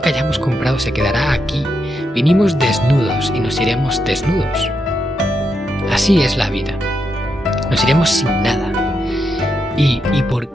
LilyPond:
<<
  \new Staff \with { instrumentName = "Upright piano" } { \time 4/4 \key d \mixolydian \tempo 4 = 93 c''4 r8 d''2 e''8 | a''8. fis''8. fis''8 fis''4 e''8 e''8 | d''4 b'2 r8 e''8 | a''8. fis''8. fis''4 e''4 c''8 | }
  \new Staff \with { instrumentName = "Mandolin" } { \time 4/4 \key d \mixolydian e''8 r16 d''8 r16 c''16 r8. b'8. r8. | e''8 r16 d''8 r16 b'16 r8. a'8. r8. | e''8 r16 d''8 r16 b'16 r8. b'8. r8. | e''8 r16 d''8 r16 b'16 r8. a'8. r8. | }
  \new Staff \with { instrumentName = "Steel-string acoustic guitar" } { \time 4/4 \key d \mixolydian c8 e'8 c'8 e'8 d8 fis'8 e'8 fis'8 | g8 e'8 fis'8 e'8 fis'8 d''8 e'8 fis'8 | g8 d'8 g'8 d'8 g'8 b'8 d'8 g8 | g8 e'8 fis'8 e'8 fis'8 d''8 e'8 g8 | }
  \new Staff \with { instrumentName = "Upright bass" } { \clef bass \time 4/4 \key d \mixolydian c,8 r16 c,4~ c,16 d,4 r8 fis,,8 | g,,8 r16 g,,4.~ g,,16 fis,,8 a,,8 fis,,8 | g,,8 r16 g,,2~ g,,8. g,,8~ | g,,8 r16 g,,4.~ g,,16 g,,8 fis,,8 g,,8 | }
>>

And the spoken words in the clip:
que hayamos comprado se quedará aquí. Vinimos desnudos y nos iremos desnudos. Así es la vida. Nos iremos sin nada. ¿Y, y por